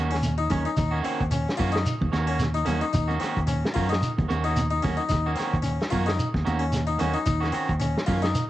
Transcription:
Already playing: fingered electric bass D#2, clean electric guitar D#3 A#3 C#4
0.00 clean electric guitar F#4
0.11 harpsichord C#4, snare, closed hi-hat
0.23 closed hi-hat, high conga, shekere
0.38 harpsichord D#4
0.50 fingered electric bass D#2, clean electric guitar D#3 C#4, harpsichord C#4, muted clean electric guitar stroke, kick, closed hi-hat, high conga, low conga, shekere
0.65 harpsichord D#4, closed hi-hat
0.77 fingered electric bass D#2, harpsichord D#4, kick, closed hi-hat, shekere
0.91 clean electric guitar A#3 C#4 F#4
1.03 clean electric guitar D#3 A#3 C#4 F#4, harpsichord C4, muted fingered electric bass stroke, closed hi-hat, shekere
1.21 fingered electric bass D#2, kick, closed hi-hat
1.31 harpsichord C#4, closed hi-hat, shekere
1.48 snare, closed hi-hat
1.57 fingered electric bass F#2, clean electric guitar D#3 A#3 C#4 F#4, harpsichord F4, kick, open hi-hat, high conga, low conga, shekere
1.72 harpsichord D#4, snare
1.86 closed hi-hat, shekere
2.01 fingered electric bass D#2, kick, high conga, low conga
2.12 fingered electric bass D#2, clean electric guitar D#3 A#3 C#4 F#4, snare, closed hi-hat, high conga, shekere
2.26 clean electric guitar A#3 C#4 F#4, harpsichord C#4, closed hi-hat
2.39 snare, closed hi-hat, high conga, shekere
2.54 harpsichord D#4, closed hi-hat
2.65 fingered electric bass D#2, clean electric guitar D#3 A#3 C#4 F#4, harpsichord C#4, closed hi-hat, high conga, low conga, shekere
2.81 harpsichord D#4, closed hi-hat
2.93 fingered electric bass D#2, harpsichord D#4, kick, closed hi-hat, shekere
3.08 clean electric guitar A#3 C#4 F#4, closed hi-hat, high conga
3.20 clean electric guitar D#3 A#3 C#4 F#4, harpsichord C4, snare, closed hi-hat, shekere
3.37 fingered electric bass D#2, kick, closed hi-hat
3.47 harpsichord C#4, closed hi-hat, shekere
3.64 snare, high conga
3.74 fingered electric bass F#2, clean electric guitar D#3 A#3 C#4 F#4, harpsichord F4, kick, open hi-hat, high conga, low conga, shekere
3.89 harpsichord D#4, snare, closed hi-hat
4.02 closed hi-hat, shekere
4.18 fingered electric bass D#2, kick, closed hi-hat, high conga, low conga
4.28 fingered electric bass D#2, clean electric guitar D#3 A#3 C#4 F#4, closed hi-hat, high conga, shekere
4.44 clean electric guitar A#3 C#4 F#4, harpsichord D#4, closed hi-hat
4.56 closed hi-hat, high conga, shekere
4.70 harpsichord D#4
4.82 fingered electric bass D#2, clean electric guitar A#3 C#4 F#4, harpsichord C#4, muted clean electric guitar stroke, kick, closed hi-hat, high conga, low conga, shekere
4.97 harpsichord D#4, closed hi-hat
5.09 fingered electric bass D#2, harpsichord D#4, kick, closed hi-hat, shekere
5.13 snare
5.26 clean electric guitar A#3 C#4 F#4
5.36 clean electric guitar D#3 A#3 C#4 F#4, harpsichord C4, muted fingered electric bass stroke, closed hi-hat, shekere
5.40 snare
5.54 fingered electric bass D#2, kick, closed hi-hat
5.62 harpsichord C#4, closed hi-hat, shekere
5.81 snare, closed hi-hat
5.90 fingered electric bass F#2, clean electric guitar D#3 A#3 C#4 F#4, harpsichord F4, kick, open hi-hat, high conga, low conga, shekere
6.06 harpsichord D#4, snare
6.19 closed hi-hat, shekere
6.34 fingered electric bass D#2, kick, snare, high conga
6.45 fingered electric bass D#2, clean electric guitar D#3 A#3 C#4 F#4, closed hi-hat, high conga, shekere
6.59 harpsichord C#4, closed hi-hat
6.72 snare, closed hi-hat, high conga, shekere
6.87 harpsichord D#4, closed hi-hat
6.98 fingered electric bass D#2, clean electric guitar D#3 A#3 C#4 F#4, harpsichord C#4, closed hi-hat, high conga, low conga, shekere
7.14 harpsichord D#4, closed hi-hat
7.26 fingered electric bass D#2, harpsichord D#4, kick, closed hi-hat, shekere
7.40 clean electric guitar A#3 C#4 F#4, snare, closed hi-hat
7.52 clean electric guitar D#3 C#4 F#4, harpsichord C4, muted fingered electric bass stroke, closed hi-hat, shekere
7.69 fingered electric bass D#2, kick, closed hi-hat
7.80 harpsichord C#4, closed hi-hat, shekere
7.97 snare, high conga
8.06 fingered electric bass F#2, clean electric guitar D#3 A#3 C#4, harpsichord F4, kick, open hi-hat, high conga, low conga, shekere
8.22 harpsichord D#4, snare, closed hi-hat
8.35 closed hi-hat, shekere

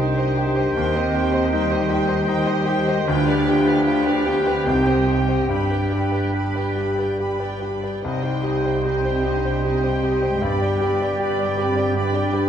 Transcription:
Already playing: double bass section C2, grand piano C2 D#4 G4 C5, cello section C3, bassoon D#3, viola section D#4, violin section G4 C5, clarinet G4, oboe C5, flute G5
0.00 french horn section D4
0.16 violin section D#4 D#5, viola section G4, grand piano C5
0.36 viola section D#4, violin section G4 C5, grand piano G4
0.55 violin section D#4 D#5, viola section G4, grand piano C5
0.74 double bass section D#2, grand piano D#2, cello section D#3, french horn section C4, viola section D#4, violin section C5 G5
0.94 viola section G4, grand piano C5, violin section D#5
1.13 viola section D#4, grand piano G4, violin section C5 G5
1.32 viola section G4, grand piano C5, violin section D#5
1.51 french horn section G3, viola section D#4, grand piano D#4, violin section C5 G5
1.69 viola section G4, grand piano C5, violin section D#5
1.89 viola section D#4, grand piano G4, violin section C5 G5
2.08 viola section G4, grand piano C5, violin section D#5
2.27 viola section D#4, grand piano D#4, violin section C5 G5
2.45 viola section G4, grand piano C5, violin section D#5
2.66 viola section D#4, grand piano G4, violin section C5 G5
2.87 viola section G4, grand piano C5, violin section D#5
3.08 grand piano D2, double bass section D2, cello section D3, bassoon F3, french horn section D4, viola section F4, clarinet G4, oboe B4, violin section B4 G5, flute G5
3.27 viola section G4, grand piano B4, violin section D5 F5
3.46 viola section F4, grand piano G4, violin section B4 G5
3.66 viola section G4, grand piano B4, violin section D5 F5
3.85 viola section F4, grand piano F4, violin section B4 G5
4.05 viola section G4, grand piano B4, violin section D5 F5
4.26 french horn section B3, viola section F4, grand piano G4, violin section B4 G5
4.45 viola section G4, grand piano B4, violin section D5 F5
4.66 grand piano C2, double bass section C2, cello section C3, bassoon D#3, french horn section C4, viola section D#4, oboe C5, violin section C5 G5
4.87 viola section G4, grand piano C5, violin section D#5
5.07 viola section D#4, grand piano G4, violin section C5 G5
5.28 viola section G4, grand piano C5, violin section D#5
5.48 double bass section G1, grand piano G2, cello section G2, bassoon G3, french horn section D4, viola section D4, oboe B4, violin section B4 B5
5.71 viola section G4, grand piano B4, violin section D5 G5
5.91 viola section D4, grand piano G4, violin section B4 B5
6.12 viola section G4, grand piano B4, violin section D5 G5
6.34 viola section D4, grand piano G4, violin section B4 B5
6.55 viola section G4, grand piano B4, violin section D5 G5
6.76 viola section D4, grand piano G4, violin section B4 B5
6.98 viola section G4, grand piano B4, violin section D5 G5
7.19 viola section D4, grand piano G4, violin section B4 B5
7.40 viola section G4, grand piano B4, violin section D5 G5
7.60 viola section D4, grand piano G4, violin section B4 B5
7.81 viola section G4, grand piano B4, violin section D5 G5
8.02 grand piano C2, double bass section C2, cello section C3, french horn section D#4, viola section D#4, clarinet G4, violin section C5 D#5, oboe C5, flute G5
8.23 viola section G4, grand piano C5, violin section D#5 G5
8.43 viola section D#4, grand piano G4, violin section C5 D#5
8.64 viola section G4, grand piano C5, violin section D#5 G5
8.83 viola section D#4, grand piano G4, violin section C5 D#5
9.04 french horn section C4, viola section G4, grand piano C5, violin section D#5 G5
9.23 french horn section D4, viola section D#4, grand piano G4, violin section C5 D#5
9.44 viola section G4, grand piano C5, violin section D#5 G5
9.63 french horn section C4, viola section D#4, grand piano G4, violin section C5 D#5
9.83 viola section G4, grand piano C5, violin section D#5 G5
10.03 viola section D#4, grand piano G4, violin section C5 D#5
10.23 french horn section G#3, viola section G4, grand piano C5, violin section D#5 G5
10.42 double bass section G1, grand piano G2, cello section G2, bassoon G3, french horn section B3, viola section B4, violin section D5, oboe D5
10.46 violin section B5
10.61 viola section G4, violin section B4 G5, grand piano D5
10.81 grand piano G4, viola section B4, violin section D5
10.85 violin section B5
11.01 viola section G4, violin section B4 G5, grand piano D5
11.19 grand piano G4, viola section B4, violin section D5 B5
11.39 viola section G4, violin section B4 G5, grand piano D5
11.58 french horn section C4, grand piano G4, viola section B4, violin section D5 B5
11.76 viola section G4, violin section B4 G5, grand piano D5
11.95 french horn section D4, grand piano G4, viola section B4, violin section D5 B5
12.14 viola section G4, violin section B4 G5, grand piano D5
12.33 grand piano G4, viola section B4, violin section D5 B5

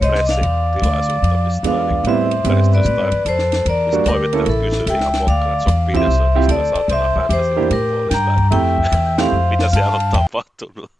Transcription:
0.01 upright bass C2, trumpet C5, vibraphone D#5, hi-hat pedal, ride
0.15 snare
0.27 trumpet D5, vibraphone F5, snare, ride
0.41 upright bass E2, ride
0.82 upright bass D2, hi-hat pedal, ride
1.09 ride
1.22 upright bass F2, ride
1.63 upright bass E2, grand piano G#3 B3 D4 F4, trumpet D5, hi-hat pedal, ride
1.67 vibraphone F5
1.91 kick
2.04 upright bass A2, grand piano G3 B3 C4 E4, trumpet C5, ride
2.09 vibraphone E5
2.31 ride
2.44 upright bass G2, grand piano G3 B3 C4 G4, hi-hat pedal, ride
2.73 trumpet B4, vibraphone D5
2.85 upright bass A2, ride
2.98 upright bass G2
3.12 upright bass E2, ride
3.25 upright bass F2, trumpet A4, vibraphone C5, hi-hat pedal, ride
3.39 snare
3.52 snare, ride
3.65 upright bass E2, trumpet A#4, ride
3.70 vibraphone D5
3.92 grand piano G3 A#3 D4 F#4
4.05 upright bass D2, trumpet G4, vibraphone A#4, hi-hat pedal, ride
4.33 grand piano A#3 C#4 E4 A4, ride
4.46 upright bass A1, trumpet E4, vibraphone A4, ride
4.72 snare
4.86 upright bass C#2, trumpet E5, vibraphone G5, hi-hat pedal, ride
5.00 snare
5.14 snare, ride
5.27 upright bass D2, trumpet D5, vibraphone F5, ride
5.67 upright bass E2, hi-hat pedal, ride
5.94 grand piano C4 E4 F4 G4, trumpet C5, vibraphone E5, kick, ride
6.07 upright bass C2
6.35 grand piano C4 E4 F4 G4
6.48 upright bass D2, trumpet A4, vibraphone D5, hi-hat pedal, ride
6.74 muted upright bass stroke, ride
6.88 upright bass C2, trumpet C5, ride
6.93 vibraphone E5
7.16 muted upright bass stroke, kick
7.29 upright bass E2, trumpet G4, hi-hat pedal, ride
7.33 vibraphone C5
7.56 grand piano A#3 D4 E4 G4
7.70 upright bass A2, trumpet G4, vibraphone A#4, ride
8.10 upright bass G2, trumpet G5, vibraphone A#5, snare, hi-hat pedal, ride
8.37 kick, ride
8.51 upright bass F2, grand piano A3 C4 E4 G4, trumpet E5, vibraphone G5, ride
8.78 kick
8.92 upright bass E2, hi-hat pedal, ride
9.18 grand piano A3 C4 E4 G4, trumpet C5, vibraphone F5, snare, ride
9.32 upright bass F2
9.59 snare
9.72 upright bass G2, trumpet F5, vibraphone A5, hi-hat pedal, ride
10.00 ride
10.13 upright bass E2, trumpet E5, vibraphone G5, ride

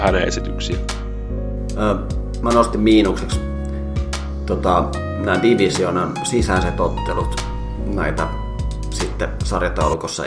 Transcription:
Already playing: tine electric piano C#3 F3 G#3 D#4 C5 D#5, grand piano D#5
0.07 808-style bass G#1, tine electric piano G#2 G#3 A#3 F#4 A#4, ambient pad D#3 G#3 B3 F#4, kick, closed hi-hat
0.15 tine electric piano B3
0.72 808-style bass G#1, kick, cross-stick
0.89 clap, closed hi-hat
1.29 808-style bass G#1, tine electric piano G#2 G#3 B3 F#4 C5
1.38 tine electric piano C#5
1.69 808-style bass F#1, closed hi-hat
1.94 808-style bass G#1
2.10 808-style bass G#1, kick, closed hi-hat
2.34 closed hi-hat
2.51 clap, closed hi-hat
2.91 closed hi-hat
3.05 closed hi-hat
3.18 closed hi-hat
3.32 808-style bass C#2, tine electric piano C#3 G#3 D#4 F4 C#5, ambient pad C#3 F3 C#4 D#4, grand piano C#5, kick, closed hi-hat
3.96 808-style bass C#2, kick, cross-stick
4.13 clap, closed hi-hat
4.53 tine electric piano C#3 G#3 D#4 F4 C5
4.77 tine electric piano C#3 G#3 D#4 F4 C5
4.93 808-style bass F2, grand piano D#5, closed hi-hat
5.34 tine electric piano C#3 F3 G#3 D#4 C5, grand piano F#5, closed hi-hat
5.58 closed hi-hat
5.74 clap, closed hi-hat
6.16 grand piano G#5, closed hi-hat
6.29 closed hi-hat
6.39 808-style bass C#2, kick, closed hi-hat
6.56 808-style bass G#1, tine electric piano G#2 A#2 G#3 F#4 B4, ambient pad D#3 G#3 D#4 F#4, grand piano G#5, kick, closed hi-hat
6.97 grand piano A#5
7.21 808-style bass G#1, kick
7.37 clap, closed hi-hat
7.78 808-style bass G#1, tine electric piano G#2 G#3 A#3 F#4 C#5
8.18 grand piano B5, closed hi-hat
8.59 808-style bass G#1, kick, closed hi-hat
8.71 closed hi-hat
8.83 closed hi-hat
8.92 closed hi-hat
9.00 clap, closed hi-hat
9.40 808-style bass G#1, kick, closed hi-hat
9.81 808-style bass C#2, tine electric piano C#3 G#3 D#4 F4 C5, ambient pad C#3 F3 C4 D#4, grand piano A#5, kick, closed hi-hat, crash

